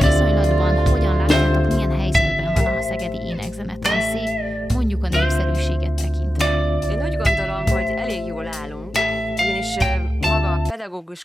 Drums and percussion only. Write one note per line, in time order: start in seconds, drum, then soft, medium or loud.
0.01 kick loud
0.01 closed hi-hat medium
0.44 closed hi-hat soft
0.86 kick medium
0.86 closed hi-hat soft
1.29 snare loud
1.29 closed hi-hat medium
1.71 closed hi-hat soft
2.14 kick loud
2.14 closed hi-hat soft
2.56 kick loud
2.56 closed hi-hat medium
2.99 closed hi-hat soft
3.42 closed hi-hat medium
3.84 finger snap loud
3.84 closed hi-hat medium
4.27 closed hi-hat soft
4.70 kick medium
4.70 closed hi-hat medium
5.12 closed hi-hat medium
5.55 closed hi-hat soft
5.98 closed hi-hat medium
6.39 finger snap loud
6.39 closed hi-hat medium
6.82 closed hi-hat soft
7.25 kick medium
7.25 closed hi-hat medium
7.67 kick medium
7.67 closed hi-hat medium
8.10 closed hi-hat soft
8.53 closed hi-hat medium
8.94 finger snap loud
8.94 closed hi-hat medium
9.37 closed hi-hat soft
9.80 kick loud
9.80 closed hi-hat medium
10.23 closed hi-hat medium
10.65 closed hi-hat soft